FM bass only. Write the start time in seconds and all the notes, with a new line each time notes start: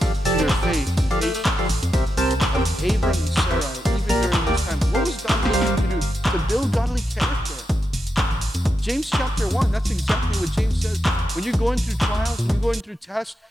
0.25 F1
0.63 A1
0.87 F2
1.69 A1
1.83 F2
1.93 C2
2.17 C2
2.55 E2
2.79 G1
3.03 E2
4.09 A#1
4.47 D2
4.71 C2
5.43 C2
5.53 C2
5.67 G1
5.77 G1
6.01 G1
6.39 A#1
6.63 G2
6.87 A#1
7.93 F1
8.31 A1
8.55 F2
9.37 A1
9.51 F2
9.61 C2
9.85 C2
10.23 E2
10.47 G1
10.71 E2
11.77 A#1
12.15 D2
12.39 A#2